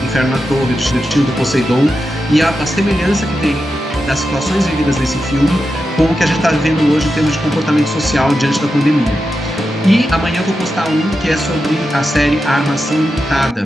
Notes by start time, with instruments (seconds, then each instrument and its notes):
Already playing: picked electric bass A1, distorted electric guitar A2 E3 A3 C4 E4, overdriven electric guitar A2 E3 A3 C4, clean electric guitar G4 C5, lead electric guitar G5
0.07 distorted electric guitar E3 A3, overdriven electric guitar E4, clean electric guitar A4
0.11 overdriven electric guitar A3 C4
0.33 picked electric bass A1, distorted electric guitar A2, overdriven electric guitar E3 A3, clean electric guitar C5, snare, open hi-hat
0.38 overdriven electric guitar C4 E4
0.59 picked electric bass A1, distorted electric guitar E3 A3, overdriven electric guitar C4 E4, clean electric guitar C5
0.64 overdriven electric guitar A3
0.83 picked electric bass A1, distorted electric guitar A2 E3, clean electric guitar C5, lead electric guitar C5, kick, open hi-hat
0.88 overdriven electric guitar A2 E3 A3 C4 E4
1.10 distorted electric guitar E3 A3, clean electric guitar B4, lead electric guitar D5
1.14 overdriven electric guitar A3 C4 E4
1.26 snare
1.35 distorted electric guitar A2, overdriven electric guitar E3 A3, clean electric guitar A4, lead electric guitar E5, snare, open hi-hat
1.39 overdriven electric guitar C4 E4
1.62 distorted electric guitar A2 E3, overdriven electric guitar A3 C4 E4, clean electric guitar G4, lead electric guitar E5
1.86 picked electric bass A1, overdriven electric guitar A2 E3 A3 C4, clean electric guitar C5, lead electric guitar G5, kick, open hi-hat
1.91 overdriven electric guitar E4
2.15 distorted electric guitar E3, overdriven electric guitar A3 C4 E4, clean electric guitar A4
2.29 snare
2.38 picked electric bass A1, distorted electric guitar A2, overdriven electric guitar E3 A3, clean electric guitar C5, snare, open hi-hat
2.43 overdriven electric guitar C4 E4
2.65 picked electric bass A1, distorted electric guitar E3, overdriven electric guitar A3 C4 E4, clean electric guitar C5
2.91 picked electric bass D2, overdriven electric guitar D3 A3 D4 F4, lead electric guitar C5, clean electric guitar C5, kick, open hi-hat
3.15 overdriven electric guitar D4 F4, lead electric guitar E5
3.19 overdriven electric guitar A3, clean electric guitar B4
3.39 overdriven electric guitar D3 A3, lead electric guitar D5, open hi-hat
3.44 overdriven electric guitar D4 F4, clean electric guitar A4, snare
3.68 distorted electric guitar D3, overdriven electric guitar A3 D4 F4, clean electric guitar G4
3.90 picked electric bass D2, overdriven electric guitar D3, lead electric guitar C5, kick, open hi-hat
3.95 overdriven electric guitar A3 D4 F4, clean electric guitar C5
4.20 overdriven electric guitar A3 D4 F4, clean electric guitar A4
4.45 picked electric bass D2, overdriven electric guitar D3 A3 D4 F4, clean electric guitar C5, snare, open hi-hat
4.71 picked electric bass D2, overdriven electric guitar A3 D4 F4, clean electric guitar C5
4.96 picked electric bass C2, overdriven electric guitar C3 E3 G3 C4 E4, clean electric guitar C5, lead electric guitar C5, kick, open hi-hat
5.20 distorted electric guitar C4, overdriven electric guitar E4, clean electric guitar B4, lead electric guitar E5
5.25 overdriven electric guitar G3 C4
5.45 distorted electric guitar C3, overdriven electric guitar E3 G3, clean electric guitar A4, snare, open hi-hat
5.50 overdriven electric guitar C4 E4, lead electric guitar C5
5.73 distorted electric guitar C3 E3, overdriven electric guitar G3 C4 E4, clean electric guitar G4, lead electric guitar B4
5.99 picked electric bass A1, overdriven electric guitar A2 E3 A3 C4 E4, clean electric guitar C5, kick, snare
6.03 lead electric guitar A4
6.24 distorted electric guitar E3, overdriven electric guitar A3 C4 E4, clean electric guitar A4, snare
6.39 snare
6.50 picked electric bass B1, distorted electric guitar A2, overdriven electric guitar E3 A3 C4 E4, clean electric guitar C5, snare
6.75 picked electric bass A1, distorted electric guitar A2 E3, overdriven electric guitar A3 C4 E4, clean electric guitar C5, lead electric guitar E5, snare
6.89 snare
6.99 picked electric bass A1, overdriven electric guitar A2 E3 A3 C4 E4, clean electric guitar E5, kick, crash
7.25 overdriven electric guitar A3 C4 E4, clean electric guitar C5, lead electric guitar D5, ride
7.42 snare
7.51 picked electric bass A2, distorted electric guitar A2, overdriven electric guitar E3 A3 C4 E4, clean electric guitar A4, snare, ride
7.66 lead electric guitar C5
7.78 distorted electric guitar E3 A3, clean electric guitar D5, ride
8.03 picked electric bass E2, distorted electric guitar A2 E3 A3, clean electric guitar C5, lead electric guitar C5, kick, ride
8.19 lead electric guitar B4
8.29 distorted electric guitar E3, overdriven electric guitar A3 C4 E4, clean electric guitar A4, ride
8.44 snare
8.55 overdriven electric guitar A2 E3 A3 C4 E4, clean electric guitar C5, snare, ride
8.60 lead electric guitar C5
8.81 distorted electric guitar E3, overdriven electric guitar A3 C4 E4, clean electric guitar C5, ride
9.05 picked electric bass A1, overdriven electric guitar A2 E3 A3 C4 E4, clean electric guitar E5, kick, ride
9.31 overdriven electric guitar A3 C4 E4, clean electric guitar C5, ride
9.46 snare
9.57 picked electric bass A2, distorted electric guitar A2, overdriven electric guitar E3 A3 C4 E4, clean electric guitar A4, snare, ride
9.83 distorted electric guitar E3 A3, clean electric guitar D5, ride
10.09 picked electric bass E2, distorted electric guitar A2 E3 A3, clean electric guitar C5, kick, ride
10.34 distorted electric guitar E3, overdriven electric guitar A3 C4 E4, clean electric guitar A4, ride
10.60 overdriven electric guitar A2 E3 A3 C4 E4, clean electric guitar C5, snare, ride
10.86 distorted electric guitar E3, overdriven electric guitar A3 C4 E4, clean electric guitar C5, lead electric guitar F5, ride
11.12 picked electric bass D2, overdriven electric guitar D3 A3 D4 F4, clean electric guitar D5, kick, ride
11.37 overdriven electric guitar A3 D4 F4, clean electric guitar C5, lead electric guitar E5, ride
11.52 snare
11.63 overdriven electric guitar D3 A3 D4 F4, picked electric bass D3, clean electric guitar A4, snare, ride
11.75 lead electric guitar D5
11.89 distorted electric guitar A3 D4, clean electric guitar D5, ride
12.12 picked electric bass A1, clean electric guitar C5, lead electric guitar D5, kick, ride
12.17 distorted electric guitar D3 A3 D4
12.25 lead electric guitar C5
12.41 overdriven electric guitar A3 D4 F4, clean electric guitar A4, ride
12.56 snare
12.63 overdriven electric guitar D3 A3, clean electric guitar C5, lead electric guitar D5, snare, ride
12.68 overdriven electric guitar D4 F4
12.89 overdriven electric guitar D4 F4, clean electric guitar C5, lead electric guitar E5, ride
12.93 overdriven electric guitar A3
13.16 picked electric bass C2, overdriven electric guitar C3 E3 G3 C4 E4, clean electric guitar E5, kick, ride
13.41 overdriven electric guitar G3 C4 E4, clean electric guitar C5, lead electric guitar D5, ride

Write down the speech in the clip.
Inferno na Torre, O Destino do Poseidon, e a, a semelhança que tem das situações vividas nesse filme com o que a gente está vivendo hoje em termos de comportamento social diante da pandemia. E amanhã eu vou postar um que é sobre a série Armação Ilimitada,